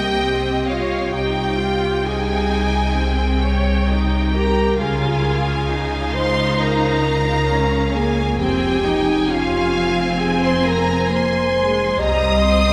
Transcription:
0.00 1.09 C2 medium
0.00 1.10 C3 medium
0.00 0.22 A#3 medium
0.00 0.66 G4 medium
0.00 1.10 D#5 medium
0.00 0.68 G5 medium
0.23 0.68 C4 medium
0.68 1.14 F4 medium
0.68 1.13 C#5 medium
0.68 1.13 F5 medium
1.13 4.76 C2 medium
1.13 4.76 C3 medium
1.13 1.58 D#4 medium
1.13 2.05 G4 medium
1.13 4.75 G5 medium
1.13 2.03 G5 medium
1.58 2.04 F4 medium
2.03 2.97 D#4 medium
2.03 3.85 G#4 medium
2.03 3.87 G#5 medium
2.95 3.42 C4 medium
3.42 3.88 C#5 medium
3.88 4.34 D#4 medium
4.34 4.79 G4 medium
4.34 4.77 A#4 medium
4.34 4.76 A#5 medium
4.79 8.35 C#2 medium
4.79 8.35 C#3 medium
4.79 5.67 F4 medium
4.79 6.15 G#4 medium
4.79 8.36 F5 medium
4.79 6.12 G#5 medium
5.69 7.49 D#4 medium
6.14 6.59 C5 medium
6.14 6.59 C6 medium
6.59 7.94 A#4 medium
6.59 7.95 A#5 medium
7.50 7.95 C#4 medium
7.95 8.40 A#3 medium
7.95 8.40 G#4 medium
7.95 8.39 G#5 medium
8.39 12.00 F1 medium
8.39 12.00 F2 medium
8.39 8.83 C4 medium
8.39 9.29 G4 medium
8.39 9.27 G5 medium
8.39 11.96 G#5 medium
8.84 9.29 D#4 medium
9.29 9.74 C#4 medium
9.29 10.18 F4 medium
9.29 10.19 F5 medium
9.75 11.11 C4 medium
10.19 10.42 G#4 medium
10.19 10.43 G#5 medium
10.42 10.65 C5 medium
10.42 10.66 C6 medium
10.65 11.09 A#4 medium
10.65 11.11 A#5 medium
11.10 11.56 A#3 medium
11.10 12.00 C5 medium
11.10 12.01 C6 medium
11.57 12.00 G#3 medium
12.00 12.72 C2 medium
12.00 12.45 G3 medium
12.00 12.72 D#5 loud
12.00 12.42 A#5 medium
12.00 12.72 D#6 medium
12.44 12.72 C4 medium
12.44 12.72 C6 medium

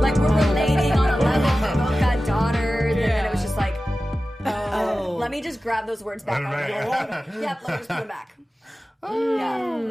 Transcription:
0.00 0.38 D3 medium
0.00 0.38 A3 medium
0.00 0.38 D4 medium
0.00 0.38 F#4 medium
0.00 3.03 A4 medium
0.00 0.38 B4 medium
0.00 3.03 D5 medium
0.00 3.03 F#5 medium
0.00 3.03 D6 medium
0.00 closed hi-hat soft
0.15 0.26 A1 medium
0.15 closed hi-hat medium
0.15 high conga medium
0.28 0.40 D2 medium
0.28 closed hi-hat medium
0.41 0.91 D3 medium
0.41 0.91 A3 medium
0.41 0.91 D4 medium
0.41 0.91 F#4 medium
0.41 0.91 A4 loud
0.41 kick loud
0.41 clap loud
0.41 closed hi-hat medium
0.41 high conga medium
0.55 closed hi-hat soft
0.68 0.80 D2 medium
0.68 closed hi-hat medium
0.81 0.93 A1 medium
0.81 closed hi-hat medium
0.94 1.23 D3 medium
0.94 1.23 A3 medium
0.94 1.23 D4 medium
0.94 1.23 F#4 medium
0.94 1.23 A4 loud
0.94 kick loud
0.94 closed hi-hat medium
1.08 closed hi-hat soft
1.21 1.33 D2 medium
1.21 closed hi-hat medium
1.21 high conga medium
1.34 1.46 D2 medium
1.34 1.52 D3 medium
1.34 1.52 A3 medium
1.34 1.52 D4 medium
1.34 1.52 F#4 medium
1.34 1.52 A4 medium
1.34 closed hi-hat soft
1.48 kick loud
1.48 clap loud
1.48 closed hi-hat soft
1.61 closed hi-hat soft
1.74 1.86 D2 medium
1.74 2.11 D3 medium
1.74 2.11 A3 medium
1.74 2.11 D4 medium
1.74 2.11 F#4 medium
1.74 2.11 A4 loud
1.74 closed hi-hat medium
1.88 1.99 D2 medium
1.88 closed hi-hat medium
2.01 kick loud
2.01 closed hi-hat soft
2.14 2.51 D3 medium
2.14 2.51 A3 medium
2.14 2.51 D4 medium
2.14 2.51 F#4 medium
2.14 2.51 B4 medium
2.14 closed hi-hat soft
2.27 2.39 A1 medium
2.27 closed hi-hat medium
2.41 2.52 D2 medium
2.41 closed hi-hat medium
2.41 high conga medium
2.54 3.04 D3 medium
2.54 3.04 A3 medium
2.54 3.04 D4 medium
2.54 3.04 F#4 medium
2.54 3.04 A4 loud
2.54 kick loud
2.54 clap loud
2.54 closed hi-hat soft
2.67 closed hi-hat soft
2.80 2.92 D2 medium
2.80 closed hi-hat medium
2.94 3.05 A1 medium
2.94 closed hi-hat medium
2.94 high conga medium
3.07 7.28 B4 medium
3.07 7.28 D5 medium
3.07 7.28 G5 medium
3.07 7.28 D6 medium
3.07 kick loud
3.07 closed hi-hat soft
3.20 closed hi-hat soft
3.33 3.45 G1 medium
3.33 closed hi-hat medium
3.33 high conga medium
3.47 3.58 G1 medium
3.47 closed hi-hat soft
3.60 kick loud
3.60 clap loud
3.60 closed hi-hat soft
3.73 closed hi-hat soft
3.87 3.98 G1 medium
3.87 closed hi-hat medium
4.00 4.11 G1 medium
4.00 closed hi-hat soft
4.13 kick loud
4.13 closed hi-hat soft
4.26 closed hi-hat soft
4.40 4.51 G2 medium
4.40 closed hi-hat medium
4.40 high conga medium
4.53 4.65 G1 medium
4.53 closed hi-hat soft
4.66 kick loud
4.66 clap loud
4.66 high conga medium
4.93 5.04 G1 medium
4.93 closed hi-hat medium
5.06 5.18 G2 medium
5.06 closed hi-hat soft
5.19 kick loud
5.46 5.57 G1 medium
5.46 closed hi-hat medium
5.46 high conga medium
5.59 5.71 G1 medium
5.59 closed hi-hat soft
5.72 kick loud
5.72 clap loud
5.99 6.10 G1 medium
5.99 closed hi-hat medium
6.12 6.24 G1 medium
6.25 kick loud
6.52 6.63 G1 medium
6.65 6.77 G2 medium
6.65 high conga medium
6.79 kick loud
6.79 clap loud
7.05 7.17 G1 medium
7.18 7.30 D2 medium
7.18 high conga medium

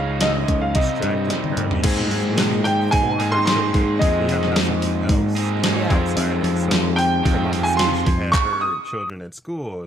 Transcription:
0.00 0.44 C#2 medium
0.00 0.73 C#3 medium
0.00 0.76 C#3 medium
0.00 0.74 G#3 medium
0.00 0.76 G#3 medium
0.00 0.74 C#4 medium
0.00 0.75 D#4 medium
0.00 0.18 F5 medium
0.21 0.76 D#4 medium
0.21 0.63 D#5 medium
0.21 snare medium
0.21 closed hi-hat medium
0.48 0.76 C#2 medium
0.48 0.76 C#4 medium
0.48 kick medium
0.48 closed hi-hat medium
0.61 0.76 F5 medium
0.75 0.88 C2 medium
0.75 1.82 C3 medium
0.75 1.83 G3 medium
0.75 1.84 C4 medium
0.75 1.84 D#4 medium
0.75 1.53 D#5 medium
0.75 kick medium
0.75 closed hi-hat medium
1.02 1.28 G2 medium
1.02 1.84 G3 medium
1.02 closed hi-hat medium
1.30 1.83 D#4 medium
1.30 snare soft
1.30 closed hi-hat medium
1.44 high tom medium
1.57 1.83 A#3 medium
1.57 closed hi-hat medium
1.57 mid tom medium
1.71 floor tom medium
1.83 3.17 G#2 medium
1.83 2.10 G#2 medium
1.83 3.18 D#3 medium
1.83 4.00 G#3 medium
1.83 3.21 G#3 medium
1.83 3.99 A#3 medium
1.83 3.20 C4 loud
1.83 4.02 D#4 medium
1.83 3.20 D#4 medium
1.83 4.03 G#4 medium
1.83 3.19 G#4 medium
1.83 4.03 C5 medium
1.83 kick loud
1.83 open hi-hat medium
1.83 crash loud
2.11 2.89 G#2 medium
2.11 open hi-hat soft
2.38 snare loud
2.38 open hi-hat medium
2.64 2.93 G5 medium
2.64 open hi-hat medium
2.91 3.70 G#2 medium
2.91 3.34 G#5 loud
2.91 kick loud
2.91 open hi-hat medium
3.19 3.45 G#2 medium
3.19 3.45 D#3 medium
3.19 3.47 G#3 medium
3.19 3.47 C4 medium
3.19 3.48 D#4 medium
3.19 3.49 G#4 medium
3.19 open hi-hat soft
3.32 3.44 C6 loud
3.46 3.99 G#2 medium
3.46 3.99 D#3 medium
3.46 4.01 G#3 medium
3.46 4.02 C4 medium
3.46 4.02 D#4 medium
3.46 4.03 G#4 medium
3.46 3.96 C6 loud
3.46 snare loud
3.46 open hi-hat medium
3.74 3.99 G#2 medium
3.74 kick medium
3.74 open hi-hat medium
3.99 5.09 F2 medium
3.99 5.34 G#2 medium
3.99 5.35 D#3 medium
3.99 5.89 G#3 loud
3.99 5.37 G#3 medium
3.99 5.89 A#3 medium
3.99 5.35 C4 medium
3.99 5.91 D#4 loud
3.99 5.36 D#4 medium
3.99 5.92 G#4 medium
3.99 4.50 D#5 medium
3.99 kick loud
3.99 open hi-hat medium
4.04 5.35 G#4 loud
4.04 5.90 C5 loud
4.29 open hi-hat medium
4.43 snare soft
4.56 snare loud
4.56 open hi-hat medium
4.82 open hi-hat medium
5.09 5.86 G#2 loud
5.09 kick loud
5.09 open hi-hat medium
5.35 5.61 G#2 medium
5.35 5.62 D#3 medium
5.35 5.63 G#3 medium
5.35 5.62 C4 medium
5.35 5.65 D#4 medium
5.35 5.65 G#4 medium
5.35 open hi-hat medium
5.62 5.88 G#2 medium
5.62 5.88 D#3 medium
5.62 5.89 G#3 medium
5.62 5.89 C4 medium
5.62 5.92 D#4 medium
5.62 8.56 G#4 medium
5.62 snare loud
5.62 open hi-hat medium
5.89 6.16 F2 medium
5.89 7.22 F3 medium
5.89 8.04 F3 medium
5.89 7.23 G#3 medium
5.89 8.05 C4 medium
5.89 7.24 C4 loud
5.89 8.06 D#4 medium
5.89 7.25 F4 medium
5.89 8.06 G#4 loud
5.89 8.06 C5 loud
5.89 kick loud
5.89 open hi-hat medium
6.17 6.43 F2 medium
6.17 open hi-hat medium
6.43 7.21 F2 medium
6.43 open hi-hat soft
6.71 snare loud
6.71 open hi-hat medium
6.96 7.67 G5 medium
6.96 open hi-hat medium
7.23 8.03 F2 loud
7.23 7.50 F3 medium
7.23 7.50 G#3 medium
7.23 7.51 C4 medium
7.23 7.50 F4 medium
7.23 kick loud
7.23 open hi-hat medium
7.51 8.06 F3 medium
7.51 8.05 G#3 medium
7.51 8.05 C4 medium
7.51 8.04 F4 loud
7.51 open hi-hat medium
7.63 7.79 G#5 medium
7.77 8.28 C6 medium
7.77 snare loud
7.77 open hi-hat medium
8.06 8.32 F2 loud
8.06 kick medium
8.06 open hi-hat medium
8.32 8.51 C#6 loud
8.32 kick loud
8.32 clap medium
8.53 8.60 C#6 medium
8.61 9.10 D#6 medium

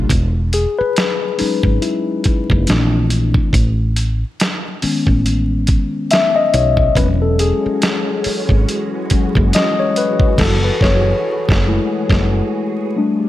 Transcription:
0.00 0.12 G3 medium
0.00 0.12 A3 soft
0.00 0.12 D4 medium
0.10 0.65 E1 loud
0.10 kick medium
0.10 closed hi-hat medium
0.53 0.65 G#4 medium
0.53 closed hi-hat medium
0.79 1.35 B4 loud
0.79 muted fretless electric bass stroke soft
0.96 snare loud
0.96 closed hi-hat medium
1.38 2.63 F#3 soft
1.38 2.63 G#3 soft
1.38 2.64 C#4 medium
1.38 1.79 D#4 medium
1.38 muted fretless electric bass stroke soft
1.38 open hi-hat soft
1.63 1.78 G#1 medium
1.63 kick medium
1.82 3.06 E4 medium
1.82 closed hi-hat medium
2.24 muted fretless electric bass stroke soft
2.24 kick medium
2.24 closed hi-hat medium
2.50 2.65 F#1 medium
2.50 kick medium
2.67 3.38 A#1 loud
2.67 3.49 E3 medium
2.67 3.50 A3 soft
2.67 3.50 C4 soft
2.67 3.50 D4 medium
2.67 snare loud
2.67 closed hi-hat medium
3.10 closed hi-hat medium
3.34 kick loud
3.53 4.23 A1 medium
3.53 kick loud
3.53 closed hi-hat medium
3.96 closed hi-hat medium
4.40 snare loud
4.40 closed hi-hat medium
4.82 6.92 D#3 soft
4.82 6.92 G#3 soft
4.82 6.92 B3 soft
4.82 6.93 C#4 medium
4.82 muted fretless electric bass stroke soft
4.82 open hi-hat soft
5.07 5.76 A1 medium
5.07 kick medium
5.26 closed hi-hat medium
5.67 kick medium
5.67 closed hi-hat medium
6.11 6.36 E5 loud
6.11 snare loud
6.11 closed hi-hat medium
6.36 6.54 D#5 loud
6.54 6.88 B1 medium
6.54 6.93 C#5 medium
6.54 closed hi-hat medium
6.77 kick medium
6.95 7.51 E1 loud
6.95 12.92 E3 medium
6.95 7.55 F#3 medium
6.95 10.35 G#3 medium
6.95 7.56 G#3 soft
6.95 10.35 C#4 medium
6.95 7.56 C#4 medium
6.95 12.92 F#4 medium
6.95 7.08 B4 medium
6.95 kick loud
6.95 closed hi-hat medium
7.22 7.38 A4 medium
7.39 8.21 G#4 medium
7.39 closed hi-hat medium
7.66 muted fretless electric bass stroke soft
7.82 snare loud
7.82 closed hi-hat medium
8.24 muted fretless electric bass stroke soft
8.24 open hi-hat soft
8.49 8.64 G#1 medium
8.49 kick medium
8.69 closed hi-hat medium
9.10 9.49 F#3 soft
9.10 9.49 G#3 soft
9.10 9.50 C#4 medium
9.10 muted fretless electric bass stroke soft
9.10 kick medium
9.10 closed hi-hat medium
9.35 9.50 F#1 medium
9.35 kick medium
9.53 9.80 D#5 loud
9.53 snare loud
9.53 closed hi-hat medium
9.79 9.97 C#5 medium
9.96 10.37 B4 medium
9.96 closed hi-hat medium
10.20 kick loud
10.38 10.69 F#1 loud
10.38 12.93 G#4 medium
10.38 10.62 A4 medium
10.38 kick loud
10.38 snare loud
10.38 crash medium
10.64 10.82 B4 medium
10.81 11.12 F#1 loud
10.81 11.64 C#5 medium
10.81 kick loud
10.81 snare loud
11.49 11.78 F#1 medium
11.49 kick loud
11.49 snare loud
11.67 12.92 G#3 medium
11.67 12.92 A3 medium
11.67 12.92 E4 medium
12.10 12.40 F#1 loud
12.10 kick medium
12.10 snare medium
12.96 13.29 D3 medium
12.96 13.29 G3 medium
12.96 13.29 A3 medium
12.96 13.29 D4 medium
12.96 13.29 F4 medium

